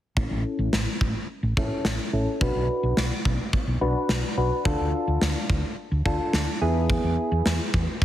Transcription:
0.17 0.29 A1 loud
0.17 0.77 C#4 medium
0.17 0.77 E4 medium
0.17 0.77 A4 medium
0.17 kick loud
0.31 0.43 A1 medium
0.59 0.71 A1 medium
0.73 0.85 A1 medium
0.73 snare loud
1.01 1.13 A1 medium
1.01 kick medium
1.43 1.55 A1 medium
1.57 1.69 A1 medium
1.57 1.87 C#4 medium
1.57 1.87 E4 medium
1.57 1.87 A4 medium
1.57 kick medium
1.85 1.97 A1 medium
1.85 snare loud
2.13 2.25 A1 medium
2.13 2.28 C#4 medium
2.13 2.28 E4 medium
2.13 2.28 A4 medium
2.41 2.53 B1 loud
2.41 3.02 D4 medium
2.41 3.02 F#4 medium
2.41 3.02 B4 medium
2.41 kick loud
2.55 2.67 B1 medium
2.83 2.95 B1 medium
2.97 3.09 B1 medium
2.97 snare loud
3.25 3.37 B1 medium
3.25 kick medium
3.53 kick medium
3.67 3.79 B1 medium
3.81 3.93 B1 medium
3.81 4.12 D4 medium
3.81 4.12 F#4 medium
3.81 4.12 B4 medium
4.09 4.21 B1 medium
4.09 snare loud
4.37 4.50 B1 medium
4.37 4.53 D4 medium
4.37 4.53 F#4 medium
4.37 4.53 B4 medium
4.65 4.78 D2 loud
4.65 5.26 D4 medium
4.65 5.26 F4 medium
4.65 5.26 A4 medium
4.65 kick loud
4.79 4.92 D2 medium
5.07 5.20 D2 medium
5.22 5.34 D2 medium
5.22 snare loud
5.50 5.62 D2 medium
5.50 kick medium
5.92 6.04 D2 medium
6.05 6.18 D2 medium
6.05 6.36 D4 medium
6.05 6.36 F4 medium
6.05 6.36 A4 medium
6.05 kick medium
6.33 6.46 D2 loud
6.33 snare loud
6.62 6.98 E2 medium
6.62 7.51 B3 medium
6.62 7.51 E4 medium
6.62 7.51 G#4 medium
6.90 kick loud
7.04 7.16 E2 loud
7.32 7.44 E2 loud
7.46 7.58 E2 loud
7.46 snare loud
7.74 7.86 E2 medium
7.74 kick medium

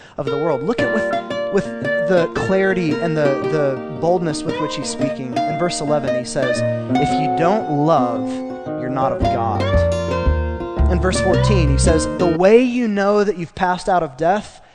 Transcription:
0.27 0.81 A#4 medium
0.78 1.28 G2 medium
0.78 1.31 G3 soft
0.78 1.65 A#3 soft
0.78 1.12 F4 soft
0.78 2.92 A#4 medium
0.78 1.14 D5 medium
1.13 2.17 F4 soft
1.13 1.18 F5 medium
1.30 1.80 G3 soft
1.30 1.83 D5 medium
1.65 2.70 A#3 soft
1.82 2.32 D3 medium
1.82 2.16 D5 medium
2.17 2.87 F4 soft
2.17 2.22 C5 medium
2.36 2.85 G3 soft
2.36 2.86 A#4 medium
2.70 2.89 A#3 soft
2.89 3.38 C3 medium
2.89 3.76 A#3 soft
2.89 3.26 A#4 medium
3.23 4.28 D#4 soft
3.23 3.42 G4 medium
3.41 3.91 G3 soft
3.41 4.26 G4 medium
3.76 4.81 A#3 soft
3.96 4.44 G2 medium
4.29 4.98 D#4 soft
4.48 4.97 G3 medium
4.48 4.92 C5 medium
4.82 4.98 A#3 soft
4.92 5.03 A#4 medium
4.99 5.49 C3 medium
4.99 5.86 A#3 soft
4.99 5.10 D#5 medium
5.32 6.38 D#4 soft
5.36 6.09 F5 medium
5.50 6.00 G3 medium
5.87 7.09 A#3 soft
6.03 6.53 G2 medium
6.07 6.16 D#5 medium
6.39 7.08 D#4 soft
6.39 6.90 D#5 medium
6.56 6.91 A#2 medium
6.89 7.08 C3 medium
6.95 8.66 F#5 medium
7.08 7.58 D3 medium
7.08 7.59 F#3 soft
7.08 7.96 C4 medium
7.08 7.42 F#4 soft
7.08 9.19 A4 medium
7.43 8.49 F#4 soft
7.61 8.11 F#3 medium
7.97 9.19 C4 medium
8.16 8.65 A2 medium
8.50 9.19 F#4 soft
8.66 9.02 D#3 medium
9.01 9.20 F#3 soft
9.20 9.70 G2 medium
9.20 9.72 G2 medium
9.20 9.73 G3 soft
9.20 12.37 A#3 medium
9.20 9.72 F4 soft
9.20 9.55 A#4 medium
9.24 9.33 F5 medium
9.55 10.08 A#4 medium
9.60 10.07 D5 medium
9.73 10.25 F2 medium
9.73 10.22 G3 medium
9.73 9.92 D4 medium
9.92 10.59 F4 soft
10.08 11.34 A#4 medium
10.08 11.18 C5 medium
10.25 10.58 D#2 medium
10.25 10.75 D3 medium
10.60 11.29 F4 medium
10.60 muted upright bass stroke soft
10.76 11.30 D2 medium
10.76 11.11 A2 medium
11.12 11.31 A#2 medium
11.12 11.33 D5 medium
11.31 11.82 C2 medium
11.31 11.80 C3 medium
11.31 11.85 C5 medium
11.67 12.37 A#4 medium
11.84 12.35 D#2 medium
11.84 12.33 G3 medium
11.84 12.19 D#4 medium
11.84 12.17 C5 medium
12.19 12.37 D#4 medium
12.19 12.37 A#4 medium

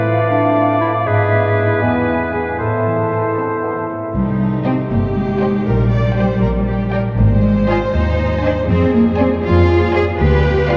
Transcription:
0.00 1.09 A2 soft
0.00 1.03 A3 soft
0.00 1.09 A3 soft
0.00 1.09 A4 soft
0.00 0.29 B4 medium
0.00 1.09 D5 soft
0.00 1.06 F5 soft
0.06 1.08 F4 soft
0.30 0.80 D4 medium
0.30 0.80 B4 soft
0.56 1.08 D5 soft
0.81 0.92 E4 medium
0.81 1.56 B4 soft
1.06 1.85 G#2 soft
1.06 1.84 G#3 soft
1.06 1.81 G#4 medium
1.06 2.58 B4 soft
1.06 1.81 E5 medium
1.32 2.07 B3 soft
1.57 2.33 E4 soft
1.57 2.62 B4 soft
1.82 2.62 E2 soft
1.82 2.59 E3 soft
1.82 2.33 B3 medium
1.82 2.59 G#5 soft
2.08 2.62 B3 soft
2.33 3.11 E4 soft
2.33 2.59 G#4 soft
2.33 2.62 G#4 soft
2.59 4.17 A2 soft
2.59 3.31 A3 soft
2.59 3.86 A4 soft
2.59 3.86 C5 soft
2.59 3.89 A5 soft
2.86 4.17 E3 soft
3.37 3.49 C4 soft
3.37 3.88 A4 soft
3.63 3.75 B3 soft
3.63 5.69 C5 soft
3.89 4.14 A3 soft
3.89 4.17 A4 soft
4.14 4.75 C2 soft
4.14 5.68 C3 soft
4.14 4.62 G3 soft
4.14 4.87 D#4 soft
4.40 5.68 C4 soft
4.65 4.73 C4 medium
4.65 5.14 G4 soft
4.65 4.84 C5 soft
4.65 4.84 D#5 soft
4.65 4.85 G5 soft
4.90 5.51 G1 soft
4.90 4.99 A#3 medium
4.90 5.66 G4 soft
4.90 5.68 D#5 soft
5.15 5.65 G#3 soft
5.15 6.16 G4 soft
5.41 5.68 D#4 soft
5.41 5.60 C5 soft
5.41 5.60 D#5 soft
5.41 5.60 G5 soft
5.66 6.26 A#1 soft
5.66 7.20 A#2 soft
5.66 6.91 G3 medium
5.66 5.92 A#4 soft
5.91 6.91 D4 soft
5.91 6.16 D5 soft
6.16 6.66 G4 soft
6.16 6.41 C5 soft
6.16 6.36 D5 soft
6.16 6.35 G5 soft
6.41 7.03 A#1 medium
6.41 6.49 A#4 soft
6.41 7.20 D5 soft
6.67 7.20 G4 soft
6.67 6.92 G4 soft
6.92 7.00 G3 medium
6.92 7.20 D4 soft
6.92 7.01 A#4 soft
6.92 7.12 D5 soft
6.92 7.12 G5 soft
7.17 7.78 G#1 medium
7.17 8.71 G#2 soft
7.17 7.20 G#3 medium
7.17 8.67 C5 medium
7.25 7.32 A#3 soft
7.31 7.68 G#3 medium
7.43 8.93 C4 soft
7.67 7.75 F4 medium
7.67 8.18 C5 soft
7.67 7.87 C5 soft
7.67 7.87 D#5 medium
7.67 7.87 G#5 medium
7.93 8.54 D#2 medium
7.93 8.43 D#4 medium
7.93 8.71 D#5 soft
8.19 10.22 C5 soft
8.43 8.52 D4 medium
8.43 8.71 D#4 soft
8.43 8.62 C5 soft
8.43 8.63 D#5 soft
8.43 8.63 G#5 soft
8.69 9.29 F2 medium
8.69 10.22 F2 soft
8.69 8.93 C4 medium
8.69 9.43 G#4 medium
8.94 9.02 A#3 medium
8.94 10.22 C4 soft
9.19 9.27 C4 medium
9.19 9.38 C5 soft
9.19 9.38 D5 medium
9.19 9.68 D5 soft
9.19 9.38 G#5 medium
9.44 10.05 F2 medium
9.44 9.94 F4 medium
9.44 10.19 G#4 medium
9.44 10.22 G#5 soft
9.69 10.68 D5 soft
9.94 10.22 G#4 soft
9.94 10.03 G#4 medium
9.94 10.14 C5 medium
9.94 10.14 D5 soft
9.94 10.13 G#5 medium
10.19 10.77 D2 medium
10.19 10.77 D3 medium
10.19 10.69 G4 medium
10.19 10.77 B4 medium
10.45 10.77 B3 soft
10.69 10.77 F4 medium
10.69 10.77 B4 soft
10.69 10.77 D5 soft
10.69 10.77 F5 medium

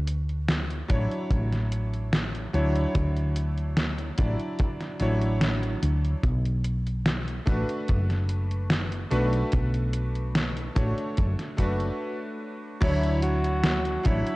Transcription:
0.00 0.82 D2 loud
0.08 closed hi-hat medium
0.29 closed hi-hat soft
0.49 snare loud
0.49 closed hi-hat medium
0.70 closed hi-hat soft
0.88 1.06 A1 loud
0.88 2.49 F#3 medium
0.88 2.49 D4 medium
0.88 2.50 E4 medium
0.88 2.50 C#5 medium
0.88 kick loud
0.88 closed hi-hat medium
1.11 closed hi-hat soft
1.31 2.46 A1 loud
1.31 kick loud
1.31 closed hi-hat medium
1.53 snare soft
1.53 closed hi-hat soft
1.72 closed hi-hat medium
1.94 closed hi-hat soft
2.13 snare loud
2.13 closed hi-hat medium
2.35 closed hi-hat soft
2.53 2.85 D2 medium
2.53 2.67 F#3 medium
2.53 2.68 D4 medium
2.53 2.68 E4 medium
2.53 2.68 C#5 loud
2.53 closed hi-hat medium
2.75 closed hi-hat soft
2.95 4.10 D2 loud
2.95 kick loud
2.95 closed hi-hat medium
3.17 closed hi-hat soft
3.36 closed hi-hat medium
3.58 closed hi-hat soft
3.77 snare loud
3.77 closed hi-hat medium
3.99 closed hi-hat soft
4.18 4.35 A1 loud
4.18 4.96 F#3 medium
4.18 4.96 D4 medium
4.18 4.96 E4 medium
4.18 4.96 D5 medium
4.18 kick loud
4.18 closed hi-hat medium
4.40 closed hi-hat soft
4.59 kick loud
4.59 closed hi-hat medium
4.81 snare soft
4.81 closed hi-hat soft
5.00 5.74 A1 medium
5.00 6.21 F#3 medium
5.00 6.22 D4 medium
5.00 6.22 E4 medium
5.00 6.23 C#5 medium
5.00 closed hi-hat medium
5.21 closed hi-hat soft
5.41 snare loud
5.41 closed hi-hat medium
5.63 closed hi-hat soft
5.83 6.13 D2 medium
5.83 closed hi-hat medium
6.05 closed hi-hat soft
6.23 7.39 B1 loud
6.23 kick loud
6.23 closed hi-hat medium
6.45 closed hi-hat soft
6.64 closed hi-hat medium
6.87 closed hi-hat soft
7.06 snare loud
7.06 closed hi-hat medium
7.28 closed hi-hat soft
7.46 7.63 A1 loud
7.46 9.06 A3 medium
7.46 9.07 D4 medium
7.46 9.07 F#4 medium
7.46 9.08 B4 medium
7.46 kick loud
7.46 closed hi-hat medium
7.69 closed hi-hat soft
7.88 9.04 F#1 loud
7.88 kick loud
7.88 closed hi-hat medium
8.10 snare soft
8.10 closed hi-hat soft
8.29 closed hi-hat medium
8.51 closed hi-hat soft
8.70 snare loud
8.70 closed hi-hat medium
8.92 closed hi-hat soft
9.10 9.42 B1 medium
9.10 9.25 A3 medium
9.10 9.25 D4 medium
9.10 9.25 F#4 medium
9.10 9.26 B4 loud
9.10 closed hi-hat medium
9.33 closed hi-hat soft
9.52 10.68 B1 loud
9.52 kick loud
9.52 closed hi-hat medium
9.74 closed hi-hat soft
9.93 closed hi-hat medium
10.15 closed hi-hat soft
10.35 snare loud
10.35 closed hi-hat medium
10.57 closed hi-hat soft
10.75 10.92 A1 loud
10.75 11.53 A3 medium
10.75 11.54 D4 medium
10.75 11.54 F#4 medium
10.75 11.54 C#5 medium
10.75 kick loud
10.75 closed hi-hat medium
10.98 closed hi-hat soft
11.17 11.34 F#1 loud
11.17 kick loud
11.17 closed hi-hat medium
11.39 snare soft
11.39 closed hi-hat soft
11.57 11.89 F#1 medium
11.57 12.79 A3 medium
11.57 12.79 D4 medium
11.57 12.79 F#4 medium
11.57 12.80 B4 medium
11.57 kick medium
11.57 closed hi-hat medium
11.80 closed hi-hat soft
12.81 13.97 D2 loud
12.81 13.97 F#3 loud
12.81 13.97 D4 medium
12.81 13.20 E4 medium
12.81 13.98 E4 medium
12.81 13.98 C#5 loud
12.81 kick loud
12.81 closed hi-hat medium
12.81 crash loud
13.03 closed hi-hat soft
13.22 14.07 F#4 loud
13.22 closed hi-hat loud
13.44 closed hi-hat soft
13.64 snare loud
13.64 closed hi-hat medium
13.85 closed hi-hat soft
14.04 14.21 A1 loud
14.04 14.36 F#3 medium
14.04 14.36 D4 medium
14.04 14.36 E4 medium
14.04 14.36 C#5 loud
14.04 kick loud
14.04 closed hi-hat medium
14.27 closed hi-hat soft

